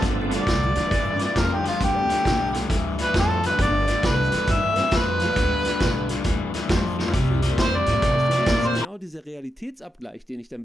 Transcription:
Already playing: G2 F3 A3 B3 D4
0.02 G1 G2 D3, kick, snare, closed hi-hat
0.30 G2 D3, snare, closed hi-hat
0.37 D5
0.47 C2 G2 D3, kick, snare, closed hi-hat
0.75 E2 G2 D3, snare, closed hi-hat
0.91 G2 E3, kick, snare, closed hi-hat
1.19 G2 E3, snare, closed hi-hat
1.24 D5
1.36 F2 G2 F3 A#4, kick, snare, closed hi-hat
1.53 G4
1.64 G2 F3 F4, snare, closed hi-hat
1.80 D2 G2 D3, kick, snare, closed hi-hat
1.84 G4
2.09 G2 D3, snare, closed hi-hat
2.24 B1 G2 D3, kick, snare, closed hi-hat
2.53 G2 D3, snare, closed hi-hat
2.69 D2 G2 E3, kick, snare, closed hi-hat
2.98 G2 E3, snare, closed hi-hat
3.02 B4
3.14 F2 G2 F3, kick, snare, closed hi-hat
3.19 A4
3.43 G2 F3 B4, snare, closed hi-hat
3.59 G1 G2 D3 D5, kick, snare, closed hi-hat
3.87 G2 D3, snare, closed hi-hat
4.03 C2 G2 D3 B4, kick, snare, closed hi-hat
4.32 E2 G2 D3, snare, closed hi-hat
4.47 G2 E3, kick, snare, closed hi-hat
4.52 E5
4.76 G2 E3, snare, closed hi-hat
4.91 F2 G2 F3, kick, snare, closed hi-hat
4.96 B4
5.20 G2 F3, snare, closed hi-hat
5.36 D2 G2 D3, kick, snare, closed hi-hat
5.65 G2 D3, snare, closed hi-hat
5.80 B1 G2 D3, kick, snare, closed hi-hat
6.09 G2 D3, snare, closed hi-hat
6.24 D2 G2 E3, kick, snare, closed hi-hat
6.54 G2 E3, snare, closed hi-hat
6.69 F2 G2 F3, kick, snare, closed hi-hat
6.99 G2 F3, snare
7.08 floor tom
7.13 C2 C3 G3, kick, snare, closed hi-hat
7.42 C3 G3, snare, closed hi-hat
7.58 F2 C3 G3 C5, kick, snare, closed hi-hat
7.77 D5
7.86 A2 C3 G3, snare, closed hi-hat
8.02 C3 A3, kick, snare, closed hi-hat
8.31 C3 A3, snare, closed hi-hat
8.46 A#2 C3 A#3, kick, snare, closed hi-hat
8.67 C5
8.75 C3 A#3, snare, closed hi-hat

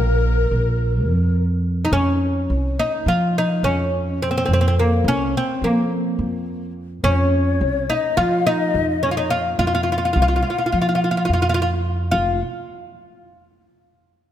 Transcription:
Already playing: A#1 A#3 A#4
0.51 A#1
1.07 F2
1.85 D#4
1.92 F2 C#4
2.50 C2
2.79 D#4
3.06 F3 F4
3.38 D#4
3.63 F2 C#4
4.22 C4
4.31 C4
4.38 C4
4.46 F2 C4
4.53 C4
4.61 C4
4.68 C4
4.79 A#3
5.04 C2 C#4
5.37 C4
5.62 F3 A#3
6.19 F2
7.04 F2 C#4 C#5
7.61 C2
7.90 D#4 F5
7.94 D#5
8.17 F3 F4 F5
8.47 D#4 D#5
8.74 F2
8.90 D#5
9.03 C#4 C#5
9.11 F4
9.17 D#4 D#5
9.30 F4 F5
9.59 F2 F4 F5
9.67 F4
9.75 F4
9.83 F4
9.92 F4
9.98 F4
10.05 F4
10.13 C2 F4
10.22 F4
10.28 F4
10.36 F4
10.43 F4
10.50 F4
10.58 F4
10.66 F4
10.72 F3 F4
10.82 F4
10.89 F4
10.95 F4
11.04 F4
11.11 F4
11.17 F4
11.25 F4
11.29 F2
11.33 F4
11.42 F4
11.49 F4
11.54 F4
11.62 F4
12.11 F1 F4 F5

